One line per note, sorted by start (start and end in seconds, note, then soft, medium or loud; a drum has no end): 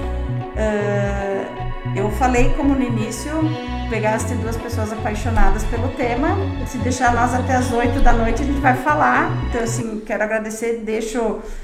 0.00 0.26 B1 loud
0.00 4.17 B3 medium
0.00 4.17 C#4 medium
0.00 4.17 D4 medium
0.00 8.33 F#4 medium
0.00 0.29 F#4 medium
0.00 4.17 F#4 medium
0.00 8.33 C#5 medium
0.00 4.16 B5 medium
0.28 0.40 B2 medium
0.41 0.68 F#4 medium
0.54 0.66 B1 loud
0.81 0.92 B2 loud
0.81 1.08 A4 medium
0.94 1.05 B2 medium
1.07 1.18 B1 loud
1.20 1.47 F#4 medium
1.33 1.56 B2 medium
1.59 1.71 B1 medium
1.59 1.86 F#4 medium
1.85 1.97 B2 loud
1.98 2.10 B2 medium
1.98 2.16 E4 medium
2.11 2.34 B1 loud
2.24 2.51 E4 medium
2.37 2.49 B2 medium
2.63 2.75 B1 loud
2.63 2.90 C#4 medium
2.89 3.01 B2 loud
3.02 3.14 B2 medium
3.02 3.29 B3 medium
3.15 3.39 B1 medium
3.41 3.53 B2 loud
3.41 4.09 B3 medium
3.67 3.91 B1 loud
3.94 4.05 B2 medium
4.07 4.18 B2 medium
4.20 4.43 F#2 loud
4.20 8.34 C#4 medium
4.20 4.47 E4 medium
4.20 8.34 E4 medium
4.20 8.34 F#4 medium
4.20 8.34 A4 medium
4.20 8.33 E5 medium
4.20 8.33 A5 medium
4.46 4.58 F#1 medium
4.59 4.86 E4 medium
4.72 4.84 F#2 loud
4.98 5.10 F#1 loud
4.98 5.25 F#4 medium
5.11 5.23 F#1 medium
5.24 5.36 F#2 loud
5.37 5.64 E4 medium
5.50 5.74 F#1 medium
5.76 5.88 F#2 medium
5.76 6.03 E4 medium
6.02 6.14 F#1 loud
6.16 6.27 F#1 medium
6.16 6.34 D4 medium
6.29 6.52 F#2 loud
6.41 6.69 C#4 medium
6.55 6.66 F#1 medium
6.81 6.92 F#2 loud
6.81 7.08 C#4 medium
7.07 7.18 F#1 loud
7.20 7.31 F#1 medium
7.20 7.47 E4 medium
7.33 7.56 F#2 medium
7.59 7.70 F#1 loud
7.59 8.27 C#4 medium
7.85 7.97 F#2 medium
8.11 8.23 F#1 loud
8.24 8.36 F#1 medium
8.37 8.60 B1 loud
8.37 9.81 B3 medium
8.37 9.81 C#4 medium
8.37 9.81 D4 medium
8.37 8.64 F#4 loud
8.37 9.81 F#4 medium
8.37 9.81 C#5 medium
8.37 9.81 B5 medium
8.37 riser medium
8.63 8.75 B2 medium
8.76 9.03 F#4 medium
8.89 9.01 B1 loud
9.15 9.27 B2 loud
9.15 9.42 A4 medium
9.28 9.40 B2 medium
9.41 9.53 B1 loud
9.54 9.81 F#4 medium
9.68 9.81 B2 medium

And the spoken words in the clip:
Uh, eu falei como no início, pegaste duas pessoas apaixonadas pelo tema, se deixar nós até as oito da noite a gente vai falar, então assim, quero agradecer, deixo